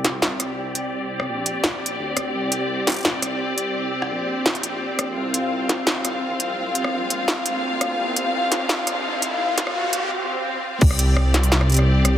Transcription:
0.00 0.21 C2 medium
0.00 10.77 C4 medium
0.00 5.12 G4 medium
0.00 5.14 D5 medium
0.05 snare medium
0.05 closed hi-hat medium
0.22 1.27 C2 medium
0.22 snare loud
0.40 cross-stick medium
0.40 closed hi-hat medium
0.75 closed hi-hat medium
1.20 cross-stick medium
1.28 1.98 A#1 medium
1.46 closed hi-hat medium
1.64 snare loud
1.86 closed hi-hat medium
1.99 2.33 D2 medium
2.17 cross-stick medium
2.17 closed hi-hat medium
2.34 3.04 C2 medium
2.52 closed hi-hat medium
2.87 snare medium
2.87 closed hi-hat medium
2.90 closed hi-hat medium
2.92 closed hi-hat soft
2.94 closed hi-hat soft
2.96 closed hi-hat soft
2.98 closed hi-hat soft
3.01 closed hi-hat soft
3.03 4.09 C2 medium
3.03 snare loud
3.03 closed hi-hat soft
3.22 cross-stick soft
3.22 closed hi-hat medium
3.58 closed hi-hat medium
4.02 cross-stick medium
4.10 5.15 A#1 loud
4.46 snare loud
4.55 closed hi-hat soft
4.63 closed hi-hat medium
4.99 cross-stick medium
4.99 closed hi-hat medium
5.16 5.86 C2 loud
5.16 10.77 F4 medium
5.16 10.79 F5 medium
5.16 riser medium
5.34 closed hi-hat medium
5.69 snare medium
5.69 closed hi-hat medium
5.87 6.92 C2 medium
5.87 snare loud
6.05 cross-stick medium
6.05 closed hi-hat medium
6.40 closed hi-hat medium
6.75 closed hi-hat medium
6.84 cross-stick medium
6.93 7.62 A#1 loud
7.10 closed hi-hat medium
7.28 snare loud
7.46 closed hi-hat medium
7.63 7.98 D2 loud
7.81 cross-stick medium
7.81 closed hi-hat medium
7.99 8.68 C2 loud
8.16 closed hi-hat medium
8.52 snare medium
8.52 closed hi-hat medium
8.69 9.74 C2 loud
8.69 snare loud
8.87 cross-stick medium
8.87 closed hi-hat medium
9.22 closed hi-hat medium
9.58 snare medium
9.58 closed hi-hat medium
9.67 cross-stick medium
9.75 10.11 C2 loud
9.93 closed hi-hat medium
10.11 swell medium
10.81 11.51 C2 loud
10.81 12.18 C4 medium
10.81 12.18 G4 medium
10.81 12.18 D5 medium
10.81 kick loud
10.81 crash loud
10.91 cross-stick medium
10.99 closed hi-hat medium
11.17 cross-stick medium
11.34 cross-stick medium
11.34 snare medium
11.34 closed hi-hat medium
11.43 open hi-hat medium
11.52 12.18 C2 loud
11.52 snare loud
11.61 cross-stick medium
11.70 closed hi-hat soft
11.72 closed hi-hat soft
11.74 closed hi-hat medium
11.77 cross-stick medium
11.77 closed hi-hat medium
12.05 cross-stick medium
12.05 closed hi-hat medium

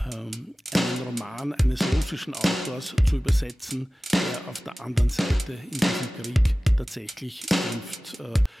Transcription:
0.12 closed hi-hat soft
0.33 closed hi-hat medium
0.66 closed hi-hat soft
0.68 closed hi-hat medium
0.72 snare loud
0.72 closed hi-hat medium
0.75 closed hi-hat medium
0.96 closed hi-hat medium
1.17 closed hi-hat medium
1.38 closed hi-hat medium
1.59 kick loud
1.59 closed hi-hat medium
1.81 snare medium
1.81 closed hi-hat soft
1.92 kick medium
2.02 closed hi-hat medium
2.35 closed hi-hat soft
2.37 closed hi-hat medium
2.41 snare loud
2.41 closed hi-hat medium
2.44 closed hi-hat medium
2.65 closed hi-hat medium
2.86 closed hi-hat medium
2.98 kick loud
3.07 kick medium
3.07 closed hi-hat medium
3.28 kick loud
3.28 closed hi-hat medium
3.50 closed hi-hat medium
3.71 closed hi-hat medium
4.04 closed hi-hat soft
4.06 closed hi-hat medium
4.10 snare loud
4.10 closed hi-hat medium
4.13 closed hi-hat medium
4.34 closed hi-hat medium
4.55 closed hi-hat medium
4.77 closed hi-hat medium
4.98 kick loud
4.98 closed hi-hat medium
5.09 closed hi-hat soft
5.19 snare medium
5.19 closed hi-hat medium
5.30 kick medium
5.40 closed hi-hat medium
5.73 closed hi-hat medium
5.75 closed hi-hat medium
5.79 snare loud
5.79 closed hi-hat medium
5.82 closed hi-hat medium
6.03 closed hi-hat medium
6.24 closed hi-hat medium
6.36 kick loud
6.45 kick medium
6.45 closed hi-hat medium
6.66 kick loud
6.66 closed hi-hat medium
6.88 closed hi-hat medium
7.09 closed hi-hat medium
7.42 closed hi-hat medium
7.44 closed hi-hat medium
7.48 snare loud
7.48 closed hi-hat medium
7.51 closed hi-hat medium
7.72 closed hi-hat medium
7.93 closed hi-hat medium
8.14 closed hi-hat medium
8.36 kick loud
8.36 closed hi-hat medium

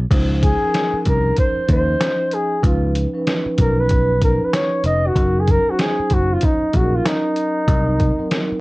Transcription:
0.10 0.53 C#2 loud
0.10 0.53 F3 medium
0.10 0.53 C#4 medium
0.10 0.54 D#4 medium
0.10 0.54 C5 loud
0.10 kick loud
0.10 closed hi-hat medium
0.10 crash medium
0.43 1.02 G#4 loud
0.43 kick loud
0.43 closed hi-hat medium
0.62 1.56 F3 medium
0.62 1.56 C#4 medium
0.62 1.56 D#4 medium
0.62 1.56 A#4 medium
0.74 snare medium
0.74 closed hi-hat medium
0.94 muted picked electric bass stroke soft
1.05 1.31 C2 medium
1.05 1.36 A#4 medium
1.05 kick medium
1.05 closed hi-hat medium
1.37 1.67 C5 medium
1.37 kick medium
1.37 closed hi-hat medium
1.67 1.94 D#2 medium
1.67 2.53 F3 medium
1.67 2.53 C#4 medium
1.67 2.53 D#4 medium
1.67 2.53 D#5 medium
1.67 kick medium
1.67 closed hi-hat medium
1.72 2.36 C5 loud
2.01 snare loud
2.01 closed hi-hat loud
2.31 2.65 G#4 medium
2.31 closed hi-hat medium
2.62 3.05 C#2 medium
2.62 3.05 F3 medium
2.62 3.05 C#4 medium
2.62 3.06 D#4 medium
2.62 2.94 F4 medium
2.62 3.06 B4 medium
2.62 kick loud
2.62 closed hi-hat medium
2.95 closed hi-hat medium
3.14 4.08 F3 medium
3.14 4.08 C#4 medium
3.14 4.08 D#4 medium
3.14 4.09 B4 loud
3.27 snare loud
3.27 closed hi-hat medium
3.46 muted picked electric bass stroke soft
3.58 4.38 B1 medium
3.58 3.82 A#4 medium
3.58 kick medium
3.58 closed hi-hat medium
3.80 4.22 B4 medium
3.89 kick medium
3.89 closed hi-hat medium
4.21 5.06 F3 medium
4.21 5.06 C#4 medium
4.21 5.06 D#4 medium
4.21 4.46 A#4 medium
4.21 5.06 B4 medium
4.21 kick medium
4.21 closed hi-hat medium
4.45 4.56 B4 medium
4.53 4.85 C#5 loud
4.53 snare loud
4.53 closed hi-hat medium
4.84 5.10 F1 medium
4.84 5.09 D#5 loud
4.84 closed hi-hat medium
5.07 5.42 F#4 medium
5.16 5.58 F#1 loud
5.16 5.59 F#3 medium
5.16 5.59 C#4 medium
5.16 5.59 D#4 medium
5.16 5.59 A#4 medium
5.16 kick loud
5.16 closed hi-hat medium
5.40 5.52 G#4 medium
5.47 5.72 A#4 loud
5.47 kick medium
5.47 closed hi-hat medium
5.67 6.61 F#3 medium
5.67 6.61 C#4 medium
5.67 6.62 D#4 medium
5.67 5.83 F#4 medium
5.67 6.62 C5 medium
5.79 6.15 G#4 medium
5.79 snare loud
5.79 closed hi-hat medium
6.00 muted picked electric bass stroke soft
6.10 6.36 F#1 medium
6.10 kick medium
6.10 closed hi-hat medium
6.14 6.35 F#4 medium
6.33 6.46 F4 medium
6.41 6.78 D#4 medium
6.41 kick medium
6.41 closed hi-hat medium
6.73 6.99 A#1 medium
6.73 7.58 F#3 medium
6.73 7.58 C#4 medium
6.73 7.58 D#4 medium
6.73 6.97 F#4 medium
6.73 6.82 G#4 medium
6.73 kick medium
6.73 closed hi-hat medium
6.81 7.62 A#4 medium
6.96 7.09 F4 medium
7.06 8.60 D#4 medium
7.06 snare loud
7.06 closed hi-hat loud
7.36 closed hi-hat medium
7.68 8.10 C2 loud
7.68 8.11 F#3 medium
7.68 8.11 C4 medium
7.68 8.11 D#4 medium
7.68 8.11 A#4 medium
7.68 kick loud
7.68 closed hi-hat medium
8.00 kick loud
8.00 closed hi-hat medium
8.19 8.60 F#3 loud
8.19 8.60 C4 medium
8.19 8.60 D#4 medium
8.19 8.60 A#4 loud
8.31 snare loud
8.31 closed hi-hat medium
8.52 muted picked electric bass stroke soft

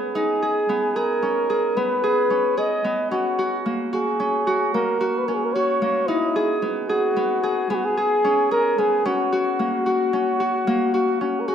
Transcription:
0.00 0.69 B3 medium
0.00 1.22 C#4 medium
0.00 0.42 G#4 medium
0.15 2.85 D#4 medium
0.15 0.98 G#4 medium
0.42 0.95 G#4 medium
0.69 1.76 B3 medium
0.96 1.49 G#4 medium
0.96 1.78 A#4 medium
1.23 2.30 C#4 medium
1.50 2.03 G#4 medium
1.77 2.84 B3 medium
1.77 2.60 B4 medium
2.04 2.57 G#4 medium
2.30 3.11 C#4 medium
2.57 4.85 G#4 medium
2.57 3.11 D#5 medium
2.84 3.72 B3 medium
3.11 4.19 C#4 medium
3.11 3.61 F#4 medium
3.39 3.92 F#4 medium
3.66 4.74 A#3 medium
3.93 4.47 F#4 medium
3.93 4.70 G#4 medium
4.20 5.28 C#4 medium
4.47 5.00 F#4 medium
4.74 5.81 A#3 medium
4.74 5.19 A#4 medium
5.01 5.55 F#4 medium
5.18 5.28 B4 medium
5.27 8.18 C#4 medium
5.27 5.36 A#4 medium
5.35 5.46 G#4 medium
5.45 5.55 A#4 medium
5.53 7.99 F#4 medium
5.53 6.09 C#5 medium
5.82 6.68 A#3 medium
6.07 8.79 D#4 medium
6.07 6.62 E4 medium
6.36 6.89 G#4 medium
6.62 7.16 B3 medium
6.89 7.66 F#4 medium
6.89 7.43 G#4 medium
7.16 7.70 B3 medium
7.43 7.97 G#4 medium
7.70 8.78 B3 medium
7.70 7.76 G#4 medium
7.75 7.87 F#4 medium
7.85 8.51 G#4 medium
7.97 8.51 G#4 medium
8.24 9.05 C#4 medium
8.51 10.79 G#4 medium
8.51 8.80 A#4 medium
8.78 9.65 B3 medium
8.78 9.08 G#4 medium
9.05 10.13 C#4 medium
9.05 11.20 F#4 medium
9.32 9.86 F#4 medium
9.59 10.67 A#3 medium
9.86 10.40 F#4 medium
10.13 11.21 C#4 medium
10.40 10.93 F#4 medium
10.67 11.54 A#3 medium
10.94 11.48 F#4 medium
11.21 11.54 C#4 medium
11.21 11.42 F#4 medium
11.40 11.49 A#4 soft
11.48 11.54 F#4 medium
11.48 11.54 G#4 medium

